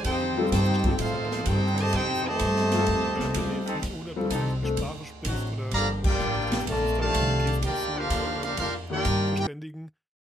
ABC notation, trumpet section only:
X:1
M:4/4
L:1/8
Q:"Swing" 1/4=127
K:F
V:1 name="Trumpet section"
[_EAcg]2 [EAcg]2 [EAcf]2 [EAcg] [Gc_ea] | [_EAcg] [Gc_ea]6 z | z8 | [Gdfb] [FBdg]3 [FBda] [Gdfa]3 |
[FBdg] [DGBf]2 [DGBf] [DGBf] [FBdg]2 [EBdg] |]